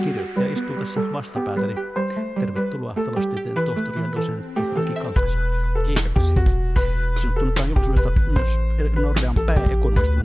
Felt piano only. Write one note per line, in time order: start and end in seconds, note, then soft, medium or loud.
0.00 0.34 F#4 medium
0.36 0.93 B4 loud
0.96 1.13 A4 medium
1.36 1.52 G4 medium
1.57 1.94 B4 medium
1.96 2.52 C5 loud
2.56 2.73 B4 medium
2.97 3.13 A4 medium
3.16 3.54 G4 medium
3.56 4.13 B4 loud
4.16 4.33 A4 medium
4.56 4.73 G4 medium
4.77 5.14 A4 medium
5.16 5.73 B4 loud
5.75 5.92 A4 medium
6.16 6.32 G4 medium
6.37 6.74 F#4 medium
6.76 7.32 B4 loud
7.36 7.53 A4 medium
7.76 7.92 G4 medium
7.97 8.34 B4 medium
8.36 8.93 C5 loud
8.96 9.13 B4 medium
9.37 9.53 A4 medium
9.56 9.94 G4 medium
9.96 10.22 B4 loud